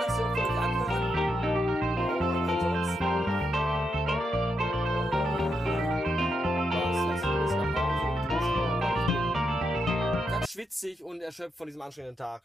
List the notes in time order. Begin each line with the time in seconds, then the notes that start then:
Already playing: A#3 A#4 D5
0.08 A#1 F3 A#3 D4 A#4 D5
0.35 F3 A#3 D4 A4 A#4 C5, muted steel-string acoustic guitar stroke
0.49 A#1 D5
0.62 C5
0.87 A#1 F3 G3 A#3 D4 G4 A#4
1.02 A4
1.14 D#2 G3 A#3 D#4 G4 A#4
1.28 A#1 A4
1.42 D#3 A#3 D#4 G4
1.55 D#4 G4
1.68 A#4
1.82 A#1 C5
1.96 C3 A#3 C4 D#4 F4 G4
2.09 A#4
2.20 F2 F3 C4 F4 A4
2.34 A4
2.46 F3 C4 F4 A4 A#4
2.61 F2
2.74 C5
2.87 A#4
3.00 F2 F3 G3 C4 F4 G4 A4 A#4 C5
3.27 G2 G3 A#3 A4 A#4, muted steel-string acoustic guitar stroke
3.40 D2 A#4
3.53 G3 A3 A#3 D4 G4 A4 C5
3.66 A#3 D4 G4 A4
3.93 D2 A4
4.06 G3 A#3 D4 A4 A#4 D5
4.20 D5
4.33 A#1 F3 A#3 D4 A#4 D5
4.59 F3 A#3 D4 A4 A#4 C5
4.63 F3
4.73 A#1 D5
4.85 C5
5.12 D2 F3 G3 D4 G4 A#4, muted steel-string acoustic guitar stroke
5.25 A4
5.38 D#2 G3 A#3 G4 A#4, muted clean electric guitar stroke, muted steel-string acoustic guitar stroke
5.52 A#1 A4
5.66 D#3 A#3 D#4 G4
5.79 D#4 G4
5.91 A#4
6.05 E2 C5
6.18 C3 A#3 C4 D#4 F4 G4
6.31 A#4
6.44 F2 F3 C4 F4 A4
6.57 A4
6.70 F3 C4 F4 A4 A#4
6.84 F2
6.97 C5
7.11 A#4
7.23 D2 G3 C4 F4 G4 A4 A#4 C5, muted steel-string acoustic guitar stroke
7.50 G2 G3 A#3 D4 A4 A#4
7.64 D2 A#4
7.76 D2 G3 A3 A#3 D4 G4 A4 C5
7.89 A#3 G4 A4
8.02 C2
8.17 A4
8.29 A#1 F3 A#3 D4 F4 A4 A#4 C5, muted steel-string acoustic guitar stroke
8.42 D5
8.55 A#1 F3 A#3 D4 A#4 D5, muted conga
8.81 F3 G3 A#3 D4 G4 A#4 C5
8.96 A#1 D5
9.08 F3 F4 C5, high conga
9.34 D2 F3 A#3 D4 A#4 D5, muted conga
9.48 A4
9.61 D#2 A#3 D#4 G4, muted conga
9.74 A#1 A4
9.87 A#3 D#4 G4 C5 D#5, muted conga, high conga
10.01 D#4 G4
10.13 A#4, high conga
10.27 A#1 C5
10.40 A#3 C4 D#4 G4 F5